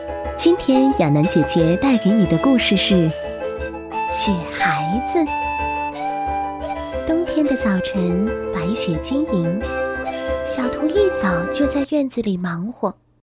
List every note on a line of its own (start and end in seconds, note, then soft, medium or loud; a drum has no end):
0.00 0.20 E2 medium
0.00 0.23 E3 soft
0.00 0.43 D5 medium
0.07 0.24 E4 medium
0.07 0.23 G#4 soft
0.07 0.24 B4 medium
0.07 0.24 E5 medium
0.07 0.24 G#5 medium
0.07 bombo low soft
0.24 1.54 B2 medium
0.24 0.41 E4 medium
0.24 0.41 G#4 medium
0.24 0.41 B4 medium
0.24 0.41 E5 medium
0.24 0.41 G#5 medium
0.24 bombo low medium
0.41 0.57 E4 soft
0.41 0.73 B4 medium
0.41 0.57 B4 soft
0.41 0.58 G#5 soft
0.57 0.90 E3 soft
0.57 0.74 E4 medium
0.57 0.73 B4 medium
0.57 0.74 E5 medium
0.57 0.73 G#5 medium
0.73 0.91 E4 medium
0.73 0.89 G4 medium
0.73 0.92 G#4 medium
0.73 0.91 B4 medium
0.73 0.90 E5 medium
0.73 0.91 G#5 medium
0.89 1.23 B3 medium
0.89 1.08 E4 medium
0.89 0.97 G#4 medium
0.89 1.07 B4 medium
0.89 1.08 E5 medium
0.89 1.06 G#5 medium
0.89 bombo low medium
1.07 1.24 E4 soft
1.07 1.24 B4 soft
1.07 1.24 G#5 soft
1.23 1.57 E3 soft
1.23 1.40 E4 medium
1.23 1.40 B4 medium
1.23 1.93 C5 medium
1.23 1.40 E5 medium
1.23 1.40 G#5 medium
1.23 bombo low soft
1.41 1.57 E4 medium
1.41 1.57 G#4 soft
1.41 1.58 B4 medium
1.41 1.57 E5 medium
1.41 1.58 G#5 medium
1.41 bombo low soft
1.58 2.87 A2 medium
1.58 1.74 E4 medium
1.58 1.74 A4 medium
1.58 1.75 C5 medium
1.58 1.75 E5 medium
1.58 1.73 A5 medium
1.58 bombo low medium
1.75 1.90 E4 soft
1.75 1.91 A4 soft
1.75 1.91 A5 soft
1.91 2.23 A3 soft
1.91 2.07 E4 medium
1.91 2.07 A4 medium
1.91 2.08 E5 medium
1.91 2.58 E5 loud
1.91 2.07 A5 medium
2.08 2.23 E4 medium
2.08 2.23 A4 medium
2.08 2.25 C5 soft
2.08 2.23 E5 medium
2.08 2.24 A5 medium
2.24 2.57 E4 medium
2.24 2.40 E4 medium
2.24 2.39 A4 medium
2.24 2.41 E5 medium
2.24 2.39 A5 medium
2.24 bombo low medium
2.40 2.57 E4 soft
2.40 2.57 A4 soft
2.40 2.57 A5 soft
2.57 2.90 A3 soft
2.57 2.73 E4 medium
2.57 2.73 A4 medium
2.57 2.73 E5 medium
2.57 3.10 E5 medium
2.57 2.72 A5 medium
2.57 bombo low soft
2.74 2.90 E4 medium
2.74 2.90 A4 medium
2.74 2.89 C5 soft
2.74 2.90 E5 medium
2.74 2.91 A5 medium
2.74 bombo low soft
2.90 4.21 E2 medium
2.90 3.07 E4 medium
2.90 3.06 A4 medium
2.90 3.08 C5 medium
2.90 3.08 E5 medium
2.90 3.05 A5 medium
2.90 bombo low medium
3.06 3.23 E4 soft
3.06 3.23 A4 soft
3.06 3.44 D5 medium
3.06 3.23 A5 soft
3.23 3.57 A3 medium
3.23 3.39 E4 medium
3.23 3.39 A4 medium
3.23 3.39 E5 medium
3.23 3.39 A5 medium
3.23 bombo low soft
3.40 3.55 E4 medium
3.40 3.55 A4 medium
3.40 3.59 A4 medium
3.40 3.58 C5 medium
3.40 3.55 E5 medium
3.40 3.56 A5 medium
3.56 3.74 E4 medium
3.56 3.91 E4 medium
3.56 3.73 A4 medium
3.56 3.67 C5 medium
3.56 3.74 E5 medium
3.56 3.72 A5 medium
3.56 bombo low medium
3.74 3.90 E4 soft
3.74 3.90 A4 soft
3.74 3.90 A5 soft
3.90 4.24 A3 soft
3.90 4.06 E4 medium
3.90 4.06 A4 medium
3.90 4.06 E5 medium
3.90 4.06 A5 medium
3.90 4.30 A5 medium
3.90 bombo rim soft
4.07 4.23 E4 soft
4.07 4.24 A4 soft
4.07 4.23 C5 soft
4.07 4.23 E5 soft
4.07 4.24 A5 medium
4.07 bombo low soft
4.24 5.55 G2 medium
4.24 4.41 G4 medium
4.24 4.41 B4 medium
4.24 4.41 D5 medium
4.24 4.41 G5 medium
4.24 4.40 B5 medium
4.24 bombo low medium
4.41 4.56 B4 soft
4.41 4.57 D5 soft
4.41 4.57 B5 soft
4.57 4.91 B3 soft
4.57 4.74 B4 medium
4.57 4.75 D5 medium
4.57 4.74 G5 medium
4.57 5.22 G5 loud
4.57 4.74 B5 medium
4.75 4.93 G4 soft
4.75 4.90 B4 soft
4.75 4.91 D5 medium
4.75 4.89 G5 soft
4.75 4.91 B5 medium
4.90 5.25 G4 medium
4.90 5.08 B4 medium
4.90 5.07 D5 medium
4.90 5.08 G5 medium
4.90 5.07 B5 medium
4.90 bombo low medium
5.08 5.25 B4 soft
5.08 5.25 D5 soft
5.08 5.25 B5 soft
5.25 5.58 B3 soft
5.25 5.41 B4 medium
5.25 5.40 D5 soft
5.25 5.41 G5 medium
5.25 5.89 A5 medium
5.25 5.40 B5 medium
5.25 bombo low soft
5.41 5.57 G4 soft
5.41 5.58 B4 soft
5.41 5.58 D5 medium
5.41 5.57 G5 soft
5.41 5.58 B5 medium
5.41 bombo low medium
5.58 6.89 D3 medium
5.58 5.75 G4 medium
5.58 5.75 B4 medium
5.58 5.74 D5 medium
5.58 5.76 G5 medium
5.58 5.73 B5 medium
5.58 bombo low medium
5.74 5.91 B4 soft
5.74 5.91 D5 soft
5.74 5.92 B5 soft
5.92 6.25 B3 soft
5.92 6.08 B4 medium
5.92 6.08 D5 medium
5.92 6.09 G5 medium
5.92 6.56 G5 medium
5.92 6.08 B5 medium
6.09 6.27 G4 soft
6.09 6.25 B4 medium
6.09 6.26 D5 medium
6.09 6.25 G5 soft
6.09 6.26 B5 medium
6.26 6.58 G4 medium
6.26 6.43 B4 medium
6.26 6.42 D5 medium
6.26 6.43 G5 medium
6.26 6.41 B5 medium
6.26 bombo low medium
6.43 6.58 B4 soft
6.43 6.59 D5 soft
6.43 6.59 B5 soft
6.59 6.92 B3 soft
6.59 6.74 B4 medium
6.59 6.75 D5 medium
6.59 6.69 E5 medium
6.59 6.75 G5 medium
6.59 6.74 B5 medium
6.59 bombo low soft
6.68 6.76 G5 medium
6.75 6.91 G4 soft
6.75 6.92 B4 soft
6.75 6.92 D5 medium
6.75 7.27 E5 medium
6.75 6.91 G5 soft
6.75 6.92 B5 medium
6.75 bombo low soft
6.92 8.23 C3 medium
6.92 7.09 E4 medium
6.92 7.09 G4 medium
6.92 7.09 C5 medium
6.92 7.09 E5 medium
6.92 7.08 G5 medium
6.92 bombo low medium
7.09 7.25 E4 soft
7.09 7.25 C5 soft
7.09 7.26 G5 soft
7.26 7.43 E4 medium
7.26 7.59 E4 soft
7.26 7.42 C5 medium
7.26 7.46 D5 medium
7.26 7.43 E5 medium
7.26 7.42 G5 medium
7.43 7.60 E4 medium
7.43 7.60 G4 medium
7.43 7.59 C5 medium
7.43 7.94 C5 medium
7.43 7.59 E5 medium
7.43 7.59 G5 medium
7.60 7.77 E4 medium
7.60 7.92 G4 medium
7.60 7.77 C5 medium
7.60 7.77 E5 medium
7.60 7.76 G5 medium
7.60 bombo low medium
7.77 7.91 E4 soft
7.77 7.92 C5 soft
7.77 7.92 G5 soft
7.92 8.09 E4 medium
7.92 8.26 E4 soft
7.92 8.91 A4 medium
7.92 8.08 C5 medium
7.92 8.09 E5 medium
7.92 8.08 G5 medium
7.92 bombo low soft
8.09 8.26 E4 medium
8.09 8.27 G4 soft
8.09 8.26 C5 soft
8.09 8.25 E5 soft
8.09 8.27 G5 medium
8.09 bombo low soft
8.26 9.57 A2 medium
8.26 8.43 E4 medium
8.26 8.43 A4 medium
8.26 8.43 C5 medium
8.26 8.44 E5 medium
8.26 8.42 A5 medium
8.26 bombo low medium
8.43 8.58 E4 soft
8.43 8.59 C5 soft
8.43 8.59 A5 soft
8.59 8.94 C4 soft
8.59 8.76 E4 medium
8.59 8.75 C5 medium
8.59 8.76 E5 medium
8.59 8.75 A5 medium
8.59 bombo low soft
8.76 8.93 E4 medium
8.76 8.93 A4 medium
8.76 8.93 C5 medium
8.76 8.92 E5 medium
8.76 8.94 A5 medium
8.93 9.11 E4 medium
8.93 9.27 E4 medium
8.93 9.10 C5 medium
8.93 9.10 E5 medium
8.93 9.10 A5 medium
8.93 bombo low medium
9.11 9.26 E4 soft
9.11 9.27 C5 soft
9.11 9.28 A5 soft
9.27 9.60 C4 soft
9.27 9.44 E4 medium
9.27 9.43 C5 medium
9.27 9.43 E5 medium
9.27 9.43 A5 medium
9.27 bombo low soft
9.44 9.60 E4 medium
9.44 9.61 A4 soft
9.44 9.60 C5 medium
9.44 9.59 E5 medium
9.44 9.61 A5 medium
9.61 10.27 C3 medium
9.61 9.78 E4 medium
9.61 9.78 G4 medium
9.61 10.05 G4 medium
9.61 9.77 C5 medium
9.61 10.06 C5 medium
9.61 9.78 E5 medium
9.61 9.76 G5 medium
9.61 bombo low medium
9.77 9.92 E4 soft
9.77 9.93 C5 soft
9.77 9.94 G5 medium
9.94 10.48 G3 soft
9.94 10.48 C4 soft
9.94 10.09 E4 medium
9.94 10.49 E4 soft
9.94 10.10 C5 medium
9.94 10.10 E5 medium
9.94 10.10 G5 medium
9.94 bombo low medium
10.04 10.12 E5 medium
10.04 10.13 G5 medium
10.11 10.27 E4 medium
10.11 10.28 G4 soft
10.11 10.61 C5 medium
10.11 10.27 C5 medium
10.11 10.27 E5 medium
10.11 10.61 E5 loud
10.11 10.28 G5 medium
10.28 10.93 G2 medium
10.28 10.45 E4 medium
10.28 10.45 C5 medium
10.28 10.45 E5 medium
10.28 10.45 G5 medium
10.28 bombo low medium
10.46 10.62 E4 medium
10.46 10.63 G4 soft
10.46 10.62 C5 medium
10.46 10.61 E5 soft
10.46 10.62 G5 medium
10.61 11.16 G3 soft
10.61 11.16 C4 soft
10.61 10.79 E4 medium
10.61 11.16 E4 medium
10.61 10.86 A4 medium
10.61 10.79 C5 medium
10.61 10.86 D5 medium
10.61 10.79 E5 medium
10.61 10.78 G5 medium
10.79 10.95 E4 soft
10.79 10.95 C5 soft
10.79 10.95 G5 soft
10.87 10.96 B4 soft
10.87 10.98 D5 medium
10.94 11.60 G2 medium
10.94 11.11 E4 medium
10.94 11.12 G4 medium
10.94 11.84 G4 medium
10.94 10.99 G#4 medium
10.94 11.11 C5 medium
10.94 11.84 C5 medium
10.94 11.12 E5 medium
10.94 11.10 G5 medium
10.94 bombo low medium
11.11 11.29 E4 soft
11.11 11.29 C5 soft
11.11 11.28 G5 soft
11.28 11.82 G3 soft
11.28 11.82 C4 soft
11.28 11.82 E4 medium
11.28 11.45 E4 medium
11.28 11.44 C5 medium
11.28 11.45 E5 medium
11.28 11.44 G5 medium
11.28 bombo low medium
11.45 11.61 E4 medium
11.45 11.63 G4 soft
11.45 11.62 C5 medium
11.45 11.61 E5 soft
11.45 11.62 G5 medium
11.62 11.84 G2 medium
11.62 11.77 E4 medium
11.62 11.77 C5 medium
11.62 11.78 E5 medium
11.62 11.77 G5 medium
11.62 bombo low medium
11.78 11.84 E4 medium
11.78 11.84 G4 medium
11.78 11.84 C5 medium
11.78 11.84 E5 medium
11.78 11.84 G5 medium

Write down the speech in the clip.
今天亚楠姐姐带给你的故事是《雪孩子》。冬天的早晨，白雪晶莹，小兔一早就在院子里忙活。